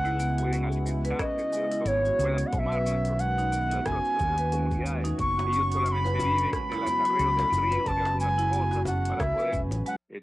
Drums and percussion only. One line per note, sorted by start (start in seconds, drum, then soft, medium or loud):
0.05 shaker soft
0.20 shaker medium
0.38 closed hi-hat medium
0.38 shaker soft
0.53 closed hi-hat soft
0.53 shaker soft
0.72 shaker soft
0.86 shaker medium
1.05 closed hi-hat medium
1.05 shaker soft
1.19 kick loud
1.19 cross-stick medium
1.19 closed hi-hat soft
1.19 shaker soft
1.39 shaker soft
1.53 shaker medium
1.72 closed hi-hat medium
1.72 shaker soft
1.86 closed hi-hat soft
1.86 shaker soft
2.05 shaker soft
2.20 shaker medium
2.38 closed hi-hat medium
2.38 shaker soft
2.53 kick loud
2.53 closed hi-hat soft
2.53 shaker soft
2.72 shaker soft
2.86 shaker medium
3.05 closed hi-hat soft
3.05 shaker soft
3.19 closed hi-hat soft
3.19 shaker soft
3.38 shaker soft
3.53 shaker medium
3.71 closed hi-hat medium
3.71 shaker soft
3.86 kick loud
3.86 cross-stick medium
3.86 closed hi-hat soft
3.86 shaker soft
4.05 shaker soft
4.19 kick loud
4.19 shaker medium
4.38 closed hi-hat medium
4.38 shaker soft
4.52 closed hi-hat soft
4.52 shaker soft
4.72 kick medium
4.72 shaker soft
4.86 shaker medium
5.05 closed hi-hat medium
5.05 shaker soft
5.19 kick loud
5.19 closed hi-hat soft
5.19 shaker soft
5.39 djembe slap medium
5.39 shaker soft
5.53 djembe slap soft
5.53 shaker medium
5.72 closed hi-hat medium
5.72 shaker soft
5.86 closed hi-hat soft
5.86 shaker soft
6.06 djembe tone medium
6.06 shaker soft
6.19 djembe slap soft
6.19 djembe bass medium
6.19 shaker medium
6.38 closed hi-hat medium
6.38 shaker soft
6.53 kick loud
6.53 cross-stick medium
6.53 closed hi-hat soft
6.53 shaker soft
6.72 djembe slap medium
6.72 shaker soft
6.86 djembe tone medium
6.86 shaker medium
7.05 closed hi-hat medium
7.05 shaker soft
7.19 closed hi-hat soft
7.19 shaker soft
7.39 djembe slap medium
7.39 shaker soft
7.52 djembe tone soft
7.52 djembe bass medium
7.52 shaker medium
7.71 closed hi-hat medium
7.71 djembe tone medium
7.71 shaker soft
7.86 kick loud
7.86 closed hi-hat soft
7.86 shaker soft
8.05 djembe slap medium
8.05 shaker soft
8.20 shaker medium
8.39 closed hi-hat medium
8.39 shaker soft
8.53 closed hi-hat soft
8.53 shaker soft
8.71 djembe tone medium
8.71 shaker soft
8.85 djembe slap soft
8.85 djembe bass medium
8.85 shaker medium
9.05 closed hi-hat medium
9.05 shaker soft
9.19 kick loud
9.19 cross-stick medium
9.19 closed hi-hat soft
9.19 shaker soft
9.39 shaker soft
9.53 kick loud
9.53 shaker medium
9.71 closed hi-hat medium
9.71 djembe tone medium
9.71 shaker soft
9.86 closed hi-hat soft
9.86 shaker soft